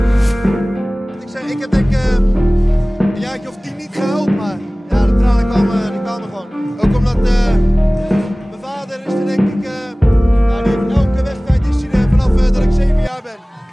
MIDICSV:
0, 0, Header, 1, 5, 480
1, 0, Start_track
1, 0, Key_signature, -2, "minor"
1, 0, Tempo, 638298
1, 1776, Time_signature, 4, 2, 24, 8
1, 9832, End_track
2, 0, Start_track
2, 0, Title_t, "Tenor saxophone"
2, 0, Program_c, 0, 66
2, 0, Note_on_c, 0, 58, 119
2, 544, Note_off_c, 0, 58, 0
2, 574, Note_on_c, 0, 60, 81
2, 791, Note_off_c, 0, 60, 0
2, 1064, Note_on_c, 0, 62, 73
2, 1192, Note_off_c, 0, 62, 0
2, 2014, Note_on_c, 0, 63, 76
2, 2379, Note_off_c, 0, 63, 0
2, 2986, Note_on_c, 0, 60, 77
2, 3113, Note_off_c, 0, 60, 0
2, 3698, Note_on_c, 0, 58, 109
2, 4387, Note_off_c, 0, 58, 0
2, 4406, Note_on_c, 0, 60, 87
2, 4627, Note_off_c, 0, 60, 0
2, 4902, Note_on_c, 0, 62, 75
2, 5031, Note_off_c, 0, 62, 0
2, 5844, Note_on_c, 0, 63, 85
2, 6213, Note_off_c, 0, 63, 0
2, 6821, Note_on_c, 0, 60, 75
2, 6951, Note_off_c, 0, 60, 0
2, 7533, Note_on_c, 0, 58, 120
2, 8224, Note_off_c, 0, 58, 0
2, 8256, Note_on_c, 0, 60, 79
2, 8472, Note_off_c, 0, 60, 0
2, 8745, Note_on_c, 0, 62, 72
2, 8873, Note_off_c, 0, 62, 0
2, 9693, Note_on_c, 0, 63, 78
2, 9832, Note_off_c, 0, 63, 0
2, 9832, End_track
3, 0, Start_track
3, 0, Title_t, "Upright piano"
3, 0, Program_c, 1, 0
3, 0, Note_on_c, 1, 55, 82
3, 0, Note_on_c, 1, 58, 87
3, 0, Note_on_c, 1, 60, 92
3, 0, Note_on_c, 1, 65, 81
3, 0, Note_on_c, 1, 69, 94
3, 303, Note_off_c, 1, 55, 0
3, 305, Note_off_c, 1, 58, 0
3, 308, Note_off_c, 1, 60, 0
3, 311, Note_off_c, 1, 65, 0
3, 314, Note_off_c, 1, 69, 0
3, 327, Note_on_c, 1, 55, 93
3, 332, Note_on_c, 1, 58, 79
3, 338, Note_on_c, 1, 60, 79
3, 343, Note_on_c, 1, 65, 89
3, 348, Note_on_c, 1, 69, 97
3, 1457, Note_off_c, 1, 55, 0
3, 1459, Note_off_c, 1, 58, 0
3, 1462, Note_off_c, 1, 60, 0
3, 1465, Note_off_c, 1, 65, 0
3, 1467, Note_off_c, 1, 69, 0
3, 1526, Note_on_c, 1, 55, 72
3, 1531, Note_on_c, 1, 58, 65
3, 1537, Note_on_c, 1, 60, 70
3, 1542, Note_on_c, 1, 65, 74
3, 1547, Note_on_c, 1, 69, 74
3, 1754, Note_off_c, 1, 55, 0
3, 1758, Note_on_c, 1, 51, 87
3, 1759, Note_off_c, 1, 58, 0
3, 1761, Note_off_c, 1, 60, 0
3, 1764, Note_off_c, 1, 65, 0
3, 1765, Note_on_c, 1, 55, 88
3, 1767, Note_off_c, 1, 69, 0
3, 1773, Note_on_c, 1, 74, 80
3, 1780, Note_on_c, 1, 65, 105
3, 2892, Note_off_c, 1, 51, 0
3, 2896, Note_off_c, 1, 55, 0
3, 2900, Note_off_c, 1, 74, 0
3, 2903, Note_off_c, 1, 65, 0
3, 2965, Note_on_c, 1, 51, 90
3, 2973, Note_on_c, 1, 55, 85
3, 2981, Note_on_c, 1, 62, 83
3, 2988, Note_on_c, 1, 65, 100
3, 3646, Note_off_c, 1, 51, 0
3, 3650, Note_off_c, 1, 55, 0
3, 3653, Note_off_c, 1, 62, 0
3, 3657, Note_off_c, 1, 65, 0
3, 3688, Note_on_c, 1, 55, 84
3, 3693, Note_on_c, 1, 58, 89
3, 3699, Note_on_c, 1, 60, 92
3, 3704, Note_on_c, 1, 65, 85
3, 3709, Note_on_c, 1, 69, 95
3, 4142, Note_off_c, 1, 55, 0
3, 4145, Note_off_c, 1, 58, 0
3, 4147, Note_off_c, 1, 60, 0
3, 4150, Note_off_c, 1, 65, 0
3, 4153, Note_off_c, 1, 69, 0
3, 4167, Note_on_c, 1, 55, 97
3, 4172, Note_on_c, 1, 58, 82
3, 4177, Note_on_c, 1, 60, 76
3, 4183, Note_on_c, 1, 65, 91
3, 4189, Note_on_c, 1, 69, 98
3, 5297, Note_off_c, 1, 55, 0
3, 5299, Note_off_c, 1, 58, 0
3, 5302, Note_off_c, 1, 60, 0
3, 5305, Note_off_c, 1, 65, 0
3, 5308, Note_off_c, 1, 69, 0
3, 5365, Note_on_c, 1, 55, 73
3, 5370, Note_on_c, 1, 58, 69
3, 5377, Note_on_c, 1, 60, 73
3, 5382, Note_on_c, 1, 65, 74
3, 5387, Note_on_c, 1, 69, 77
3, 5593, Note_off_c, 1, 55, 0
3, 5596, Note_on_c, 1, 51, 85
3, 5598, Note_off_c, 1, 58, 0
3, 5601, Note_off_c, 1, 60, 0
3, 5604, Note_off_c, 1, 65, 0
3, 5605, Note_on_c, 1, 55, 89
3, 5606, Note_off_c, 1, 69, 0
3, 5611, Note_on_c, 1, 74, 78
3, 5619, Note_on_c, 1, 65, 106
3, 6731, Note_off_c, 1, 51, 0
3, 6736, Note_off_c, 1, 55, 0
3, 6739, Note_off_c, 1, 74, 0
3, 6743, Note_off_c, 1, 65, 0
3, 6805, Note_on_c, 1, 51, 88
3, 6813, Note_on_c, 1, 55, 81
3, 6821, Note_on_c, 1, 62, 82
3, 6827, Note_on_c, 1, 65, 106
3, 7486, Note_off_c, 1, 51, 0
3, 7490, Note_off_c, 1, 55, 0
3, 7493, Note_off_c, 1, 62, 0
3, 7497, Note_off_c, 1, 65, 0
3, 7528, Note_on_c, 1, 55, 81
3, 7534, Note_on_c, 1, 58, 86
3, 7539, Note_on_c, 1, 60, 87
3, 7545, Note_on_c, 1, 65, 85
3, 7550, Note_on_c, 1, 69, 96
3, 7982, Note_off_c, 1, 55, 0
3, 7985, Note_off_c, 1, 58, 0
3, 7988, Note_off_c, 1, 60, 0
3, 7991, Note_off_c, 1, 65, 0
3, 7993, Note_off_c, 1, 69, 0
3, 8004, Note_on_c, 1, 55, 96
3, 8010, Note_on_c, 1, 58, 82
3, 8015, Note_on_c, 1, 60, 77
3, 8021, Note_on_c, 1, 65, 91
3, 8026, Note_on_c, 1, 69, 99
3, 9135, Note_off_c, 1, 55, 0
3, 9138, Note_off_c, 1, 58, 0
3, 9141, Note_off_c, 1, 60, 0
3, 9144, Note_off_c, 1, 65, 0
3, 9146, Note_off_c, 1, 69, 0
3, 9204, Note_on_c, 1, 55, 74
3, 9210, Note_on_c, 1, 58, 67
3, 9216, Note_on_c, 1, 60, 69
3, 9221, Note_on_c, 1, 65, 73
3, 9227, Note_on_c, 1, 69, 73
3, 9432, Note_off_c, 1, 55, 0
3, 9436, Note_on_c, 1, 51, 84
3, 9438, Note_off_c, 1, 58, 0
3, 9441, Note_off_c, 1, 60, 0
3, 9443, Note_off_c, 1, 65, 0
3, 9444, Note_on_c, 1, 55, 87
3, 9447, Note_off_c, 1, 69, 0
3, 9450, Note_on_c, 1, 74, 82
3, 9458, Note_on_c, 1, 65, 106
3, 9832, Note_off_c, 1, 51, 0
3, 9832, Note_off_c, 1, 55, 0
3, 9832, Note_off_c, 1, 65, 0
3, 9832, Note_off_c, 1, 74, 0
3, 9832, End_track
4, 0, Start_track
4, 0, Title_t, "Sub bass"
4, 0, Program_c, 2, 38
4, 0, Note_on_c, 2, 31, 112
4, 159, Note_off_c, 2, 31, 0
4, 1300, Note_on_c, 2, 29, 88
4, 1486, Note_off_c, 2, 29, 0
4, 1541, Note_on_c, 2, 26, 98
4, 1726, Note_off_c, 2, 26, 0
4, 1780, Note_on_c, 2, 27, 109
4, 2080, Note_off_c, 2, 27, 0
4, 3700, Note_on_c, 2, 31, 114
4, 4000, Note_off_c, 2, 31, 0
4, 5140, Note_on_c, 2, 29, 91
4, 5326, Note_off_c, 2, 29, 0
4, 5379, Note_on_c, 2, 26, 98
4, 5565, Note_off_c, 2, 26, 0
4, 5621, Note_on_c, 2, 27, 103
4, 5920, Note_off_c, 2, 27, 0
4, 7538, Note_on_c, 2, 31, 118
4, 7839, Note_off_c, 2, 31, 0
4, 8977, Note_on_c, 2, 29, 88
4, 9164, Note_off_c, 2, 29, 0
4, 9218, Note_on_c, 2, 26, 95
4, 9405, Note_off_c, 2, 26, 0
4, 9459, Note_on_c, 2, 27, 109
4, 9759, Note_off_c, 2, 27, 0
4, 9832, End_track
5, 0, Start_track
5, 0, Title_t, "Drums"
5, 87, Note_on_c, 9, 42, 66
5, 162, Note_off_c, 9, 42, 0
5, 336, Note_on_c, 9, 38, 104
5, 338, Note_on_c, 9, 42, 81
5, 411, Note_off_c, 9, 38, 0
5, 413, Note_off_c, 9, 42, 0
5, 566, Note_on_c, 9, 42, 75
5, 641, Note_off_c, 9, 42, 0
5, 814, Note_on_c, 9, 42, 82
5, 889, Note_off_c, 9, 42, 0
5, 1056, Note_on_c, 9, 42, 77
5, 1131, Note_off_c, 9, 42, 0
5, 1292, Note_on_c, 9, 42, 90
5, 1298, Note_on_c, 9, 38, 108
5, 1368, Note_off_c, 9, 42, 0
5, 1373, Note_off_c, 9, 38, 0
5, 1448, Note_on_c, 9, 42, 56
5, 1523, Note_off_c, 9, 42, 0
5, 1537, Note_on_c, 9, 42, 67
5, 1612, Note_off_c, 9, 42, 0
5, 1776, Note_on_c, 9, 42, 82
5, 1851, Note_off_c, 9, 42, 0
5, 2008, Note_on_c, 9, 42, 64
5, 2083, Note_off_c, 9, 42, 0
5, 2257, Note_on_c, 9, 38, 109
5, 2259, Note_on_c, 9, 42, 80
5, 2332, Note_off_c, 9, 38, 0
5, 2334, Note_off_c, 9, 42, 0
5, 2486, Note_on_c, 9, 42, 74
5, 2561, Note_off_c, 9, 42, 0
5, 2734, Note_on_c, 9, 42, 79
5, 2809, Note_off_c, 9, 42, 0
5, 2976, Note_on_c, 9, 42, 75
5, 3051, Note_off_c, 9, 42, 0
5, 3211, Note_on_c, 9, 42, 88
5, 3217, Note_on_c, 9, 38, 106
5, 3286, Note_off_c, 9, 42, 0
5, 3292, Note_off_c, 9, 38, 0
5, 3456, Note_on_c, 9, 42, 69
5, 3532, Note_off_c, 9, 42, 0
5, 3696, Note_on_c, 9, 42, 82
5, 3771, Note_off_c, 9, 42, 0
5, 3927, Note_on_c, 9, 42, 66
5, 4002, Note_off_c, 9, 42, 0
5, 4177, Note_on_c, 9, 38, 108
5, 4179, Note_on_c, 9, 42, 81
5, 4253, Note_off_c, 9, 38, 0
5, 4254, Note_off_c, 9, 42, 0
5, 4406, Note_on_c, 9, 42, 78
5, 4481, Note_off_c, 9, 42, 0
5, 4569, Note_on_c, 9, 42, 54
5, 4644, Note_off_c, 9, 42, 0
5, 4653, Note_on_c, 9, 42, 83
5, 4728, Note_off_c, 9, 42, 0
5, 4895, Note_on_c, 9, 42, 80
5, 4970, Note_off_c, 9, 42, 0
5, 5131, Note_on_c, 9, 42, 95
5, 5137, Note_on_c, 9, 38, 110
5, 5207, Note_off_c, 9, 42, 0
5, 5212, Note_off_c, 9, 38, 0
5, 5286, Note_on_c, 9, 42, 56
5, 5362, Note_off_c, 9, 42, 0
5, 5376, Note_on_c, 9, 42, 67
5, 5452, Note_off_c, 9, 42, 0
5, 5615, Note_on_c, 9, 42, 80
5, 5690, Note_off_c, 9, 42, 0
5, 5847, Note_on_c, 9, 42, 64
5, 5923, Note_off_c, 9, 42, 0
5, 6097, Note_on_c, 9, 38, 107
5, 6098, Note_on_c, 9, 42, 83
5, 6172, Note_off_c, 9, 38, 0
5, 6173, Note_off_c, 9, 42, 0
5, 6243, Note_on_c, 9, 38, 34
5, 6318, Note_off_c, 9, 38, 0
5, 6326, Note_on_c, 9, 42, 74
5, 6401, Note_off_c, 9, 42, 0
5, 6489, Note_on_c, 9, 42, 57
5, 6565, Note_off_c, 9, 42, 0
5, 6573, Note_on_c, 9, 42, 83
5, 6648, Note_off_c, 9, 42, 0
5, 6718, Note_on_c, 9, 42, 43
5, 6793, Note_off_c, 9, 42, 0
5, 6815, Note_on_c, 9, 42, 79
5, 6891, Note_off_c, 9, 42, 0
5, 7052, Note_on_c, 9, 42, 90
5, 7058, Note_on_c, 9, 38, 109
5, 7127, Note_off_c, 9, 42, 0
5, 7133, Note_off_c, 9, 38, 0
5, 7297, Note_on_c, 9, 42, 69
5, 7372, Note_off_c, 9, 42, 0
5, 7535, Note_on_c, 9, 42, 81
5, 7536, Note_on_c, 9, 36, 114
5, 7610, Note_off_c, 9, 42, 0
5, 7612, Note_off_c, 9, 36, 0
5, 7767, Note_on_c, 9, 42, 65
5, 7843, Note_off_c, 9, 42, 0
5, 8017, Note_on_c, 9, 38, 102
5, 8019, Note_on_c, 9, 42, 81
5, 8092, Note_off_c, 9, 38, 0
5, 8094, Note_off_c, 9, 42, 0
5, 8245, Note_on_c, 9, 36, 90
5, 8246, Note_on_c, 9, 42, 76
5, 8320, Note_off_c, 9, 36, 0
5, 8321, Note_off_c, 9, 42, 0
5, 8493, Note_on_c, 9, 42, 82
5, 8569, Note_off_c, 9, 42, 0
5, 8645, Note_on_c, 9, 36, 86
5, 8720, Note_off_c, 9, 36, 0
5, 8734, Note_on_c, 9, 42, 77
5, 8809, Note_off_c, 9, 42, 0
5, 8970, Note_on_c, 9, 42, 92
5, 8975, Note_on_c, 9, 38, 105
5, 9045, Note_off_c, 9, 42, 0
5, 9051, Note_off_c, 9, 38, 0
5, 9117, Note_on_c, 9, 36, 83
5, 9192, Note_off_c, 9, 36, 0
5, 9215, Note_on_c, 9, 42, 69
5, 9290, Note_off_c, 9, 42, 0
5, 9455, Note_on_c, 9, 42, 79
5, 9531, Note_off_c, 9, 42, 0
5, 9687, Note_on_c, 9, 42, 66
5, 9762, Note_off_c, 9, 42, 0
5, 9832, End_track
0, 0, End_of_file